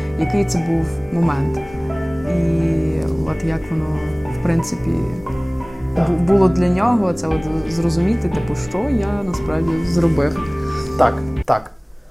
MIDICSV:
0, 0, Header, 1, 5, 480
1, 0, Start_track
1, 0, Key_signature, 1, "major"
1, 0, Tempo, 674916
1, 888, Time_signature, 6, 3, 24, 8
1, 8126, End_track
2, 0, Start_track
2, 0, Title_t, "Upright piano"
2, 0, Program_c, 0, 0
2, 149, Note_on_c, 0, 78, 86
2, 396, Note_on_c, 0, 79, 81
2, 406, Note_off_c, 0, 78, 0
2, 872, Note_on_c, 0, 81, 91
2, 896, Note_off_c, 0, 79, 0
2, 1102, Note_off_c, 0, 81, 0
2, 1113, Note_on_c, 0, 79, 82
2, 1349, Note_on_c, 0, 76, 75
2, 1367, Note_off_c, 0, 79, 0
2, 1596, Note_on_c, 0, 74, 76
2, 1604, Note_off_c, 0, 76, 0
2, 2111, Note_off_c, 0, 74, 0
2, 3024, Note_on_c, 0, 81, 81
2, 3263, Note_on_c, 0, 83, 76
2, 3281, Note_off_c, 0, 81, 0
2, 3743, Note_on_c, 0, 84, 88
2, 3767, Note_off_c, 0, 83, 0
2, 3984, Note_on_c, 0, 83, 76
2, 4000, Note_off_c, 0, 84, 0
2, 4238, Note_on_c, 0, 79, 72
2, 4241, Note_off_c, 0, 83, 0
2, 4474, Note_on_c, 0, 76, 88
2, 4487, Note_off_c, 0, 79, 0
2, 4990, Note_off_c, 0, 76, 0
2, 5199, Note_on_c, 0, 79, 87
2, 5893, Note_off_c, 0, 79, 0
2, 5913, Note_on_c, 0, 81, 80
2, 6640, Note_on_c, 0, 84, 96
2, 6661, Note_off_c, 0, 81, 0
2, 6873, Note_off_c, 0, 84, 0
2, 6883, Note_on_c, 0, 84, 91
2, 7365, Note_on_c, 0, 86, 101
2, 7380, Note_off_c, 0, 84, 0
2, 7879, Note_off_c, 0, 86, 0
2, 8126, End_track
3, 0, Start_track
3, 0, Title_t, "Clean electric guitar"
3, 0, Program_c, 1, 27
3, 0, Note_on_c, 1, 55, 73
3, 0, Note_on_c, 1, 59, 80
3, 0, Note_on_c, 1, 62, 76
3, 0, Note_on_c, 1, 69, 82
3, 165, Note_off_c, 1, 55, 0
3, 168, Note_off_c, 1, 59, 0
3, 168, Note_on_c, 1, 55, 81
3, 171, Note_off_c, 1, 62, 0
3, 174, Note_on_c, 1, 62, 88
3, 176, Note_off_c, 1, 69, 0
3, 176, Note_on_c, 1, 59, 83
3, 179, Note_on_c, 1, 69, 75
3, 406, Note_off_c, 1, 55, 0
3, 409, Note_off_c, 1, 59, 0
3, 409, Note_on_c, 1, 55, 82
3, 410, Note_off_c, 1, 62, 0
3, 412, Note_on_c, 1, 62, 85
3, 414, Note_off_c, 1, 69, 0
3, 417, Note_on_c, 1, 59, 91
3, 417, Note_on_c, 1, 69, 85
3, 877, Note_off_c, 1, 59, 0
3, 886, Note_on_c, 1, 50, 78
3, 889, Note_off_c, 1, 55, 0
3, 891, Note_off_c, 1, 62, 0
3, 892, Note_on_c, 1, 55, 74
3, 894, Note_on_c, 1, 60, 78
3, 896, Note_off_c, 1, 69, 0
3, 897, Note_on_c, 1, 67, 87
3, 899, Note_on_c, 1, 69, 80
3, 1117, Note_off_c, 1, 50, 0
3, 1123, Note_off_c, 1, 60, 0
3, 1126, Note_off_c, 1, 55, 0
3, 1126, Note_on_c, 1, 50, 80
3, 1129, Note_on_c, 1, 55, 77
3, 1131, Note_off_c, 1, 67, 0
3, 1131, Note_on_c, 1, 60, 80
3, 1133, Note_off_c, 1, 69, 0
3, 1134, Note_on_c, 1, 67, 84
3, 1136, Note_on_c, 1, 69, 94
3, 1359, Note_off_c, 1, 50, 0
3, 1365, Note_off_c, 1, 60, 0
3, 1367, Note_on_c, 1, 50, 79
3, 1369, Note_off_c, 1, 55, 0
3, 1371, Note_off_c, 1, 67, 0
3, 1371, Note_on_c, 1, 55, 75
3, 1374, Note_on_c, 1, 60, 89
3, 1374, Note_on_c, 1, 67, 78
3, 1376, Note_off_c, 1, 69, 0
3, 1379, Note_on_c, 1, 69, 91
3, 1593, Note_off_c, 1, 50, 0
3, 1600, Note_off_c, 1, 60, 0
3, 1602, Note_off_c, 1, 55, 0
3, 1602, Note_on_c, 1, 50, 81
3, 1605, Note_off_c, 1, 69, 0
3, 1605, Note_on_c, 1, 55, 81
3, 1608, Note_off_c, 1, 67, 0
3, 1609, Note_on_c, 1, 60, 89
3, 1611, Note_on_c, 1, 67, 92
3, 1614, Note_on_c, 1, 69, 92
3, 1831, Note_off_c, 1, 50, 0
3, 1840, Note_on_c, 1, 50, 75
3, 1841, Note_off_c, 1, 60, 0
3, 1842, Note_off_c, 1, 55, 0
3, 1845, Note_on_c, 1, 55, 71
3, 1846, Note_off_c, 1, 69, 0
3, 1847, Note_off_c, 1, 67, 0
3, 1850, Note_on_c, 1, 60, 90
3, 1850, Note_on_c, 1, 67, 78
3, 1855, Note_on_c, 1, 69, 82
3, 2307, Note_off_c, 1, 50, 0
3, 2312, Note_off_c, 1, 60, 0
3, 2315, Note_off_c, 1, 69, 0
3, 2317, Note_off_c, 1, 55, 0
3, 2320, Note_on_c, 1, 55, 91
3, 2323, Note_on_c, 1, 62, 80
3, 2325, Note_off_c, 1, 67, 0
3, 2327, Note_on_c, 1, 59, 82
3, 2330, Note_on_c, 1, 69, 97
3, 2560, Note_off_c, 1, 59, 0
3, 2561, Note_off_c, 1, 55, 0
3, 2561, Note_off_c, 1, 62, 0
3, 2564, Note_on_c, 1, 55, 77
3, 2565, Note_off_c, 1, 69, 0
3, 2569, Note_on_c, 1, 59, 75
3, 2569, Note_on_c, 1, 62, 84
3, 2573, Note_on_c, 1, 69, 82
3, 2800, Note_off_c, 1, 62, 0
3, 2802, Note_off_c, 1, 59, 0
3, 2803, Note_off_c, 1, 55, 0
3, 2805, Note_off_c, 1, 69, 0
3, 2806, Note_on_c, 1, 55, 92
3, 2809, Note_on_c, 1, 62, 96
3, 2811, Note_on_c, 1, 59, 84
3, 2814, Note_on_c, 1, 69, 90
3, 3039, Note_off_c, 1, 55, 0
3, 3039, Note_off_c, 1, 62, 0
3, 3042, Note_on_c, 1, 55, 89
3, 3043, Note_off_c, 1, 59, 0
3, 3043, Note_off_c, 1, 69, 0
3, 3047, Note_on_c, 1, 62, 75
3, 3052, Note_on_c, 1, 59, 88
3, 3052, Note_on_c, 1, 69, 88
3, 3280, Note_off_c, 1, 62, 0
3, 3281, Note_off_c, 1, 55, 0
3, 3282, Note_off_c, 1, 59, 0
3, 3284, Note_on_c, 1, 55, 79
3, 3285, Note_off_c, 1, 69, 0
3, 3289, Note_on_c, 1, 62, 76
3, 3290, Note_on_c, 1, 59, 78
3, 3293, Note_on_c, 1, 69, 76
3, 3751, Note_off_c, 1, 62, 0
3, 3752, Note_off_c, 1, 59, 0
3, 3753, Note_off_c, 1, 69, 0
3, 3753, Note_on_c, 1, 48, 80
3, 3755, Note_on_c, 1, 52, 81
3, 3758, Note_off_c, 1, 55, 0
3, 3761, Note_on_c, 1, 55, 90
3, 3761, Note_on_c, 1, 60, 84
3, 3765, Note_on_c, 1, 64, 88
3, 3767, Note_on_c, 1, 72, 84
3, 3983, Note_off_c, 1, 48, 0
3, 3985, Note_off_c, 1, 52, 0
3, 3991, Note_on_c, 1, 48, 80
3, 3992, Note_off_c, 1, 60, 0
3, 3994, Note_on_c, 1, 52, 82
3, 3996, Note_off_c, 1, 64, 0
3, 3997, Note_off_c, 1, 55, 0
3, 3997, Note_off_c, 1, 72, 0
3, 4000, Note_on_c, 1, 55, 84
3, 4001, Note_on_c, 1, 60, 84
3, 4005, Note_on_c, 1, 64, 88
3, 4005, Note_on_c, 1, 72, 80
3, 4226, Note_off_c, 1, 48, 0
3, 4230, Note_off_c, 1, 52, 0
3, 4234, Note_on_c, 1, 48, 81
3, 4235, Note_off_c, 1, 60, 0
3, 4236, Note_off_c, 1, 64, 0
3, 4238, Note_off_c, 1, 55, 0
3, 4238, Note_on_c, 1, 52, 76
3, 4241, Note_on_c, 1, 55, 83
3, 4242, Note_off_c, 1, 72, 0
3, 4244, Note_on_c, 1, 60, 80
3, 4245, Note_on_c, 1, 64, 83
3, 4251, Note_on_c, 1, 72, 83
3, 4464, Note_off_c, 1, 48, 0
3, 4471, Note_off_c, 1, 52, 0
3, 4472, Note_off_c, 1, 60, 0
3, 4473, Note_on_c, 1, 48, 88
3, 4475, Note_off_c, 1, 64, 0
3, 4477, Note_off_c, 1, 55, 0
3, 4478, Note_off_c, 1, 72, 0
3, 4479, Note_on_c, 1, 52, 84
3, 4480, Note_on_c, 1, 55, 91
3, 4481, Note_on_c, 1, 60, 100
3, 4483, Note_on_c, 1, 64, 88
3, 4487, Note_on_c, 1, 72, 81
3, 4707, Note_off_c, 1, 48, 0
3, 4710, Note_off_c, 1, 52, 0
3, 4716, Note_on_c, 1, 48, 82
3, 4717, Note_off_c, 1, 60, 0
3, 4717, Note_off_c, 1, 64, 0
3, 4718, Note_off_c, 1, 72, 0
3, 4718, Note_on_c, 1, 52, 73
3, 4719, Note_off_c, 1, 55, 0
3, 4722, Note_on_c, 1, 55, 80
3, 4725, Note_on_c, 1, 60, 83
3, 4726, Note_on_c, 1, 64, 84
3, 4727, Note_on_c, 1, 72, 83
3, 5185, Note_off_c, 1, 48, 0
3, 5186, Note_off_c, 1, 52, 0
3, 5190, Note_off_c, 1, 60, 0
3, 5190, Note_off_c, 1, 64, 0
3, 5190, Note_off_c, 1, 72, 0
3, 5193, Note_off_c, 1, 55, 0
3, 5196, Note_on_c, 1, 55, 83
3, 5200, Note_on_c, 1, 62, 78
3, 5201, Note_on_c, 1, 59, 82
3, 5206, Note_on_c, 1, 69, 92
3, 5437, Note_off_c, 1, 55, 0
3, 5438, Note_off_c, 1, 59, 0
3, 5439, Note_on_c, 1, 55, 69
3, 5442, Note_off_c, 1, 62, 0
3, 5445, Note_off_c, 1, 69, 0
3, 5445, Note_on_c, 1, 62, 76
3, 5447, Note_on_c, 1, 59, 77
3, 5448, Note_on_c, 1, 69, 83
3, 5677, Note_off_c, 1, 59, 0
3, 5679, Note_off_c, 1, 55, 0
3, 5682, Note_off_c, 1, 62, 0
3, 5682, Note_on_c, 1, 55, 81
3, 5685, Note_on_c, 1, 62, 84
3, 5686, Note_on_c, 1, 59, 82
3, 5687, Note_off_c, 1, 69, 0
3, 5690, Note_on_c, 1, 69, 88
3, 5918, Note_off_c, 1, 59, 0
3, 5919, Note_off_c, 1, 55, 0
3, 5920, Note_off_c, 1, 62, 0
3, 5922, Note_on_c, 1, 55, 91
3, 5923, Note_on_c, 1, 62, 90
3, 5926, Note_on_c, 1, 59, 77
3, 5927, Note_off_c, 1, 69, 0
3, 5930, Note_on_c, 1, 69, 92
3, 6158, Note_off_c, 1, 55, 0
3, 6160, Note_off_c, 1, 59, 0
3, 6161, Note_on_c, 1, 55, 86
3, 6163, Note_off_c, 1, 62, 0
3, 6166, Note_on_c, 1, 62, 88
3, 6168, Note_off_c, 1, 69, 0
3, 6169, Note_on_c, 1, 59, 86
3, 6171, Note_on_c, 1, 69, 98
3, 6633, Note_off_c, 1, 59, 0
3, 6642, Note_off_c, 1, 55, 0
3, 6642, Note_on_c, 1, 50, 78
3, 6644, Note_off_c, 1, 62, 0
3, 6645, Note_on_c, 1, 55, 93
3, 6647, Note_on_c, 1, 60, 93
3, 6649, Note_off_c, 1, 69, 0
3, 6650, Note_on_c, 1, 67, 84
3, 6652, Note_on_c, 1, 69, 96
3, 6878, Note_off_c, 1, 50, 0
3, 6885, Note_off_c, 1, 60, 0
3, 6887, Note_on_c, 1, 50, 81
3, 6889, Note_off_c, 1, 55, 0
3, 6892, Note_off_c, 1, 67, 0
3, 6892, Note_on_c, 1, 55, 78
3, 6894, Note_on_c, 1, 60, 73
3, 6894, Note_on_c, 1, 67, 75
3, 6896, Note_off_c, 1, 69, 0
3, 6898, Note_on_c, 1, 69, 98
3, 7117, Note_off_c, 1, 50, 0
3, 7124, Note_off_c, 1, 60, 0
3, 7125, Note_on_c, 1, 50, 81
3, 7128, Note_off_c, 1, 55, 0
3, 7131, Note_on_c, 1, 55, 74
3, 7132, Note_off_c, 1, 67, 0
3, 7132, Note_on_c, 1, 60, 86
3, 7135, Note_on_c, 1, 67, 81
3, 7136, Note_off_c, 1, 69, 0
3, 7139, Note_on_c, 1, 69, 85
3, 7358, Note_off_c, 1, 50, 0
3, 7365, Note_off_c, 1, 60, 0
3, 7367, Note_on_c, 1, 50, 83
3, 7368, Note_off_c, 1, 55, 0
3, 7371, Note_on_c, 1, 55, 91
3, 7372, Note_off_c, 1, 67, 0
3, 7372, Note_off_c, 1, 69, 0
3, 7373, Note_on_c, 1, 60, 91
3, 7375, Note_on_c, 1, 67, 88
3, 7380, Note_on_c, 1, 69, 97
3, 7595, Note_off_c, 1, 50, 0
3, 7603, Note_off_c, 1, 60, 0
3, 7604, Note_off_c, 1, 55, 0
3, 7604, Note_on_c, 1, 50, 80
3, 7607, Note_on_c, 1, 55, 82
3, 7608, Note_off_c, 1, 67, 0
3, 7608, Note_off_c, 1, 69, 0
3, 7611, Note_on_c, 1, 60, 81
3, 7611, Note_on_c, 1, 67, 83
3, 7616, Note_on_c, 1, 69, 82
3, 8072, Note_off_c, 1, 50, 0
3, 8076, Note_off_c, 1, 60, 0
3, 8079, Note_off_c, 1, 69, 0
3, 8083, Note_off_c, 1, 55, 0
3, 8086, Note_on_c, 1, 55, 91
3, 8087, Note_on_c, 1, 62, 91
3, 8090, Note_off_c, 1, 67, 0
3, 8092, Note_on_c, 1, 59, 88
3, 8093, Note_on_c, 1, 69, 90
3, 8126, Note_off_c, 1, 55, 0
3, 8126, Note_off_c, 1, 59, 0
3, 8126, Note_off_c, 1, 62, 0
3, 8126, Note_off_c, 1, 69, 0
3, 8126, End_track
4, 0, Start_track
4, 0, Title_t, "Fingered electric bass"
4, 0, Program_c, 2, 33
4, 0, Note_on_c, 2, 38, 89
4, 122, Note_off_c, 2, 38, 0
4, 162, Note_on_c, 2, 35, 76
4, 374, Note_off_c, 2, 35, 0
4, 529, Note_on_c, 2, 37, 66
4, 738, Note_off_c, 2, 37, 0
4, 883, Note_on_c, 2, 38, 79
4, 1094, Note_off_c, 2, 38, 0
4, 1236, Note_on_c, 2, 38, 89
4, 1555, Note_off_c, 2, 38, 0
4, 1602, Note_on_c, 2, 38, 79
4, 1917, Note_off_c, 2, 38, 0
4, 1960, Note_on_c, 2, 38, 79
4, 2276, Note_off_c, 2, 38, 0
4, 2324, Note_on_c, 2, 31, 85
4, 2533, Note_off_c, 2, 31, 0
4, 2687, Note_on_c, 2, 38, 89
4, 3000, Note_off_c, 2, 38, 0
4, 3046, Note_on_c, 2, 35, 80
4, 3254, Note_off_c, 2, 35, 0
4, 3407, Note_on_c, 2, 35, 72
4, 3615, Note_off_c, 2, 35, 0
4, 3764, Note_on_c, 2, 36, 84
4, 3973, Note_off_c, 2, 36, 0
4, 4126, Note_on_c, 2, 36, 92
4, 4439, Note_off_c, 2, 36, 0
4, 4487, Note_on_c, 2, 36, 83
4, 4799, Note_off_c, 2, 36, 0
4, 4843, Note_on_c, 2, 43, 71
4, 5158, Note_off_c, 2, 43, 0
4, 5200, Note_on_c, 2, 31, 85
4, 5411, Note_off_c, 2, 31, 0
4, 5564, Note_on_c, 2, 38, 88
4, 5878, Note_off_c, 2, 38, 0
4, 5928, Note_on_c, 2, 35, 78
4, 6136, Note_off_c, 2, 35, 0
4, 6284, Note_on_c, 2, 37, 72
4, 6494, Note_off_c, 2, 37, 0
4, 6647, Note_on_c, 2, 38, 84
4, 6856, Note_off_c, 2, 38, 0
4, 7008, Note_on_c, 2, 38, 93
4, 7322, Note_off_c, 2, 38, 0
4, 7372, Note_on_c, 2, 38, 77
4, 7685, Note_off_c, 2, 38, 0
4, 7726, Note_on_c, 2, 38, 82
4, 8042, Note_off_c, 2, 38, 0
4, 8085, Note_on_c, 2, 31, 80
4, 8126, Note_off_c, 2, 31, 0
4, 8126, End_track
5, 0, Start_track
5, 0, Title_t, "Drums"
5, 5198, Note_on_c, 9, 42, 85
5, 5200, Note_on_c, 9, 36, 107
5, 5270, Note_off_c, 9, 42, 0
5, 5271, Note_off_c, 9, 36, 0
5, 5442, Note_on_c, 9, 42, 58
5, 5514, Note_off_c, 9, 42, 0
5, 5682, Note_on_c, 9, 42, 62
5, 5754, Note_off_c, 9, 42, 0
5, 5921, Note_on_c, 9, 42, 78
5, 5929, Note_on_c, 9, 38, 91
5, 5992, Note_off_c, 9, 42, 0
5, 6001, Note_off_c, 9, 38, 0
5, 6163, Note_on_c, 9, 42, 57
5, 6234, Note_off_c, 9, 42, 0
5, 6406, Note_on_c, 9, 42, 64
5, 6477, Note_off_c, 9, 42, 0
5, 6644, Note_on_c, 9, 36, 101
5, 6645, Note_on_c, 9, 42, 82
5, 6715, Note_off_c, 9, 36, 0
5, 6716, Note_off_c, 9, 42, 0
5, 6881, Note_on_c, 9, 42, 57
5, 6952, Note_off_c, 9, 42, 0
5, 7127, Note_on_c, 9, 42, 55
5, 7198, Note_off_c, 9, 42, 0
5, 7367, Note_on_c, 9, 42, 71
5, 7376, Note_on_c, 9, 38, 90
5, 7438, Note_off_c, 9, 42, 0
5, 7447, Note_off_c, 9, 38, 0
5, 7608, Note_on_c, 9, 42, 47
5, 7680, Note_off_c, 9, 42, 0
5, 7845, Note_on_c, 9, 42, 52
5, 7917, Note_off_c, 9, 42, 0
5, 8081, Note_on_c, 9, 42, 77
5, 8084, Note_on_c, 9, 36, 105
5, 8126, Note_off_c, 9, 36, 0
5, 8126, Note_off_c, 9, 42, 0
5, 8126, End_track
0, 0, End_of_file